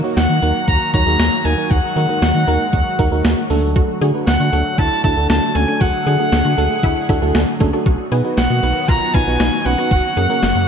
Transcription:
Already playing: D#3 F#3 A#3 F#4
0.04 A#3 D#4 F#4 C#5
0.17 D#2 F#5, snare, closed hi-hat
0.30 D#3
0.42 D#2 A#3 D#4 F#4 A#4, closed hi-hat
0.68 D#2 A#5, kick, closed hi-hat
0.94 D#2 A#3 D#4 F#4 C#5 A#5, kick, closed hi-hat
1.07 D#2 A#3 D#4 F#4 G#4
1.19 D#2, snare, closed hi-hat
1.45 D#2 G#3 A#3 D#4 F#4 A#4 G#5, closed hi-hat
1.58 A#3 D#4 F#4 A#4
1.71 D#2 F#5, kick, closed hi-hat
1.96 D#3 A#3 D#4 F#4 A#4, closed hi-hat
2.09 A#3 D#4 F#4 A#4
2.22 D#2, snare, closed hi-hat
2.35 D#3
2.48 D#2 A#3 D#4 F#4 A#4, closed hi-hat
2.73 D#2, kick, closed hi-hat
2.99 D#2 A#3 D#4 F#4 A#4, kick, closed hi-hat
3.12 D#2 A#3 D#4 F#4 A#4
3.25 D#2, snare, closed hi-hat
3.50 D2 D3 A3 D4 F#4 A4, open hi-hat
3.76 F#4, kick, closed hi-hat
4.01 D3 A3 D4 F#4 G#4, closed hi-hat
4.14 A3 D4 F#4 B4
4.27 D2 F#5, snare, closed hi-hat
4.40 D3 F#4
4.53 D2 A3 D4 F#4 A4, closed hi-hat
4.78 D2 E4 A5, kick, closed hi-hat
5.04 D2 A3 D4 E4 F#4 A4 A5, kick, closed hi-hat
5.17 D2 A3 D4 F#4 A4
5.30 D2 D4 A5, snare, closed hi-hat
5.55 D2 A3 C#4 D4 F#4 G#4 A4 G#5, closed hi-hat
5.68 A3 D4 F#4 A4
5.81 D2 F#4 F#5, kick, closed hi-hat
6.07 D3 A3 D4 F#4 G#4, closed hi-hat
6.19 A3 D4 F#4 A4
6.32 D2, snare, closed hi-hat
6.45 D3 F#4
6.58 D2 A3 D4 F#4 A4, closed hi-hat
6.83 D2 E4, kick, closed hi-hat
7.09 D2 A3 D4 E4 F#4 A4, kick, closed hi-hat
7.22 D2 A3 D4 F#4 A4
7.35 D2 D4, snare, closed hi-hat
7.60 D2 A3 C#4 D4 F#4 A4, kick, closed hi-hat
7.73 A3 D4 F#4 A4
7.86 B1 D#3 F#3 B3 F#4, kick, closed hi-hat
8.12 B2 B3 D#4 F#4 G#4 B4, closed hi-hat
8.25 B3 D#4 F#4 B4
8.37 B1 F#5, snare, closed hi-hat
8.50 B2 F#4
8.63 B1 B3 D#4 F#4 B4, closed hi-hat
8.88 B1 F4 A#5, kick, closed hi-hat
9.14 B1 B3 D#4 F4 F#4 B4 G#5, kick, closed hi-hat
9.27 B1 B3 D#4 F#4 B4
9.40 B1 D#4, snare, closed hi-hat
9.65 B1 B3 C#4 D#4 F#4 B4 F#5, closed hi-hat
9.78 B3 D#4 F#4 B4
9.91 F#1 C#3 A#3 F#4, kick, closed hi-hat
10.17 F#2 A#3 C#4 F#4 G#4 A#4, closed hi-hat
10.30 A#3 C#4 F#4 A#4
10.43 F#1, snare, closed hi-hat
10.55 F#2 F#4

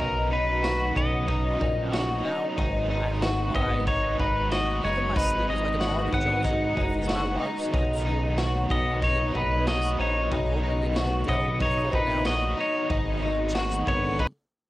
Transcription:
Already playing: B2 F#3 D#4
0.00 B1 D#3 F#3 B3 C#4 D#4 A#4
0.31 D#4 B4
0.63 F#4, snare, ride, tambourine
0.95 B1 B3 D#5, kick
1.27 F#3 B3 D#4, kick, ride
1.32 A#4
1.60 A#1 D#4, kick
1.91 F#3 B3 D#4 F#4, snare, ride, tambourine
1.96 A#4
2.25 D#4
2.54 G#1 G#2 D#3 F#3 G#3 D#4 F#4 B4, kick
2.58 B3 D#4 G#4, ride
2.90 D#4
3.22 F#4, snare, ride, tambourine
3.55 G#1 B3 D#5, kick
3.85 F#3 B3 D#4 C#5, kick, ride
3.90 G#4
4.19 G#1 D#4 B4, kick
4.50 F#3 B3 D#4 F#4 D#5, snare, ride, tambourine
4.55 G#4
4.84 F#1 D#4 C#5
5.13 G#1 G#2 D#3 D#4, kick, ride
5.17 F#3 B3 D#4 B4
5.21 G#4
5.48 D#4 D#5
5.80 F#4, snare, ride, tambourine
6.12 G#1 B3 F#5, kick
6.43 F#3 B3 D#4, kick, ride
6.47 D#4 G#4
6.76 F#1 D#4, kick
7.07 F#3 B3 D#4 F#4, snare, ride, tambourine
7.12 G#4
7.40 D#4
7.73 B1 B2 D#3 F#3 B3 D#4, kick, ride
7.77 A#4
8.05 D#4
8.38 F#4, snare, ride, tambourine
8.69 B1 B3 D#4 A#4 D#5, kick
8.75 F#3
9.01 F#3 B3 D#4 C#5, kick, ride
9.34 B1 D#4 B4, kick
9.66 F#3 B3 D#4 F#4 D#5, snare, ride, tambourine
9.71 A#4
9.99 A#1 D#4 C#5
10.29 B1 B2 D#3 F#3 D#4, kick, ride
10.34 B3 D#4 A#4
10.63 D#4
10.96 F#4, snare, ride, tambourine
11.28 B1 B3 D#5, kick
11.59 F#3 B3 D#4 C#5, kick, ride
11.92 A#1 D#4 B4, kick
12.24 F#3 B3 D#4 F#4 D#5, snare, ride, tambourine
12.29 A#4
12.57 D#4 C#5
12.89 G#1 G#2 D#3 F#3 G#3 B3 D#4 F#4 G#4, kick, ride
13.22 D#4
13.54 F#4, snare, ride, tambourine
13.86 G#1 B3 D#4 G#4 C#5, kick
13.91 F#3
14.17 F#3 B3 D#4 B4, kick, ride
14.23 G#4

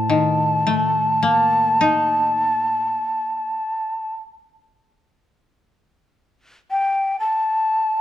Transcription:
Already playing: A2 A5
0.10 D#3
0.67 A3
1.23 A#3
1.81 D#4
6.71 G5
7.20 A5

